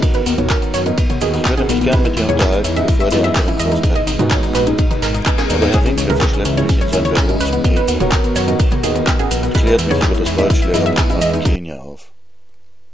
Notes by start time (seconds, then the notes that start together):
0.02 D#3 B3 D#4 F#4 A#4 D#5, kick, closed hi-hat, ride, maracas
0.14 B4, closed hi-hat, maracas
0.25 D#2 B3, open hi-hat, ride, maracas
0.38 D#1 D#3 B3 D#4 F#4 A#4 C#5, closed hi-hat, mid tom, ride, maracas
0.50 A#4, kick, snare, clap, closed hi-hat, ride, maracas
0.62 B3, closed hi-hat, maracas
0.74 F#2 C#5, snare, open hi-hat, ride, maracas
0.86 D#3 B3 D#4 F#4 A#4 D#5, closed hi-hat, high conga, maracas
0.98 B3, kick, closed hi-hat, ride, maracas
1.10 B3, closed hi-hat, mid tom, maracas
1.21 D#2 D#3 B3 D#4 F#4 G#4 A#4 D#5, open hi-hat, ride, maracas
1.34 B3, closed hi-hat, maracas
1.45 B3, kick, snare, clap, closed hi-hat, ride, maracas
1.57 D#3 B3 D#4 F#4 G#4 A#4 F#5, closed hi-hat, high conga, maracas
1.69 A#1 B3, open hi-hat, ride, maracas
1.81 B3, closed hi-hat, maracas
1.92 E3 G#3 B3 D#4 E4 G#4 B4 D#5, kick, closed hi-hat, ride, maracas
2.05 E4, closed hi-hat, ride, maracas
2.17 E2 E4, open hi-hat, ride, maracas
2.29 E2 E3 B3 D#4 E4 G#4 C#5, closed hi-hat, mid tom, maracas
2.40 E4, kick, snare, clap, closed hi-hat, ride, maracas
2.53 E4, closed hi-hat, maracas
2.64 E2 E4, open hi-hat, ride, maracas
2.76 E3 B3 D#4 E4 G#4 D#5 E5, closed hi-hat, ride, high conga, maracas
2.88 E4, kick, closed hi-hat, ride, maracas
3.00 E5, closed hi-hat, maracas
3.11 F#2 E3 B3 D#4 E4 G#4 D#5, snare, open hi-hat, ride, maracas
3.24 E5, closed hi-hat, maracas
3.35 E4, kick, snare, clap, closed hi-hat, open hi-hat, maracas
3.48 E3 B3 E4 G#4 D#5 E5, closed hi-hat, high conga, maracas
3.59 E2 D#5, open hi-hat, maracas
3.71 D#4, closed hi-hat, maracas
3.83 G#2 B2 B3 D#4 G#4, kick, closed hi-hat, ride, maracas
3.95 D#5, closed hi-hat, maracas
4.06 G#1 D#4, open hi-hat, ride, maracas
4.19 G#2 B3 D#4 F#4, closed hi-hat, mid tom, ride, maracas
4.30 C#5, kick, snare, clap, closed hi-hat, ride, maracas
4.43 D#4, closed hi-hat, maracas
4.54 A#1 B4, snare, clap, open hi-hat, ride, maracas
4.67 G#2 B3 D#4 G#4, closed hi-hat, high conga, maracas
4.78 D#4, kick, closed hi-hat, ride, reverse cymbal, maracas
4.90 D#4, closed hi-hat, mid tom, ride, maracas
5.02 G#1 A#4, snare, open hi-hat, ride, maracas
5.14 D#4, closed hi-hat, maracas
5.26 G#2 B3 D#4 B4, kick, clap, closed hi-hat, ride, maracas
5.38 G#2 B3 D#4 G#4 A#4, snare, closed hi-hat, ride, high conga, maracas
5.50 D#2 D#4, open hi-hat, maracas
5.62 D#4, closed hi-hat, ride, maracas
5.73 C#3 E3 G#3 E4 G#4 C#5, kick, closed hi-hat, ride, maracas
5.86 C#4, closed hi-hat, ride, maracas
5.98 C#2 C#4, open hi-hat, ride, maracas
6.10 C#2 C#3 E4 G#4 A#4 B4, closed hi-hat, mid tom, maracas
6.21 C#4, kick, snare, clap, closed hi-hat, ride, maracas
6.33 C#4, closed hi-hat, maracas
6.45 C#2 C#4, open hi-hat, ride, maracas
6.57 C#3 E4 G#4 C#5, closed hi-hat, ride, high conga, maracas
6.69 C#4, kick, closed hi-hat, ride, maracas
6.81 C#5, closed hi-hat, maracas
6.92 D#2 C#3 C#4 E4 G#4 C#5, snare, open hi-hat, ride, maracas
7.05 C#5, closed hi-hat, maracas
7.17 C#4, kick, snare, clap, closed hi-hat, open hi-hat, maracas
7.29 C#3 C#4 E4 G#4 D#5, closed hi-hat, high conga, maracas
7.40 C#2 B4, open hi-hat, ride, maracas
7.52 B3, closed hi-hat, maracas
7.64 D#3 B3 D#4 F#4 A#4 D#5, kick, closed hi-hat, ride, maracas
7.76 B4, closed hi-hat, maracas
7.88 D#2 B3, open hi-hat, ride, maracas
8.00 D#1 D#3 B3 D#4 F#4 A#4 C#5, closed hi-hat, mid tom, ride, maracas
8.11 A#4, kick, snare, clap, closed hi-hat, ride, maracas
8.24 B3, closed hi-hat, maracas
8.36 F#2 C#5, snare, open hi-hat, ride, maracas
8.48 D#3 B3 D#4 F#4 A#4 D#5, closed hi-hat, high conga, maracas
8.59 B3, kick, closed hi-hat, ride, maracas
8.71 B3, closed hi-hat, mid tom, maracas
8.83 D#2 D#3 B3 D#4 F#4 G#4 A#4 D#5, open hi-hat, ride, maracas
8.95 B3, closed hi-hat, maracas
9.07 B3, kick, snare, clap, closed hi-hat, ride, maracas
9.19 D#3 B3 D#4 F#4 G#4 A#4 F#5, closed hi-hat, high conga, maracas
9.30 A#1 B3, open hi-hat, ride, maracas
9.43 B3, closed hi-hat, maracas
9.54 E3 G#3 B3 D#4 E4 G#4 B4 D#5, kick, closed hi-hat, ride, maracas
9.67 E4, closed hi-hat, ride, maracas
9.78 E2 E4, open hi-hat, ride, maracas
9.91 E2 E3 B3 D#4 E4 G#4 C#5, closed hi-hat, mid tom, maracas
10.02 E4, kick, snare, clap, closed hi-hat, ride, maracas
10.14 E4, closed hi-hat, maracas
10.26 E2 E4, open hi-hat, ride, maracas
10.38 E3 B3 D#4 E4 G#4 D#5 E5, closed hi-hat, ride, high conga, maracas
10.50 E4, kick, closed hi-hat, ride, maracas
10.62 E5, closed hi-hat, maracas
10.74 F#2 E3 B3 D#4 E4 G#4 D#5, snare, open hi-hat, ride, maracas
10.86 E5, closed hi-hat, maracas
10.97 E4, kick, snare, clap, closed hi-hat, open hi-hat, maracas
11.10 E3 B3 E4 G#4 D#5 E5, closed hi-hat, high conga, maracas
11.21 E2 D#5, open hi-hat, ride, maracas
11.34 D#4, closed hi-hat, maracas
11.45 G#2 B2 B3 D#4 G#4, kick, closed hi-hat, ride, maracas